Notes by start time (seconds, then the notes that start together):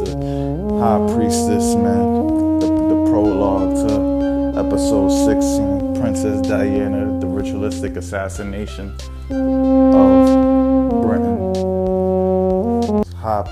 0.08 C#3
0.61 G#3
1.13 A#3
2.22 D#4
3.33 C#4
4.54 C#4
5.78 C4
9.32 C4
10.90 A#3
11.38 F#3
12.64 A#3
12.88 G#3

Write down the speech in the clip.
the High Priestess, man? The the prologue to episode 16, Princess Diana, the ritualistic assassination of Britain, High